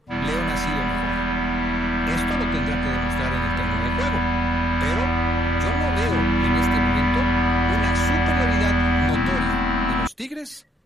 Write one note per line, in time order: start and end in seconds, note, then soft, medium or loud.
0.09 6.06 E1 medium
0.09 6.06 E2 medium
0.09 6.06 G3 soft
0.09 6.06 B3 soft
0.09 6.06 E4 soft
6.10 9.08 E1 medium
6.10 9.08 E2 medium
6.10 9.08 G3 medium
6.10 9.08 B3 medium
6.10 9.08 E4 medium
9.12 10.07 E1 medium
9.12 10.07 E2 medium
9.12 10.07 A3 medium
9.12 10.07 C4 soft
9.12 10.07 E4 medium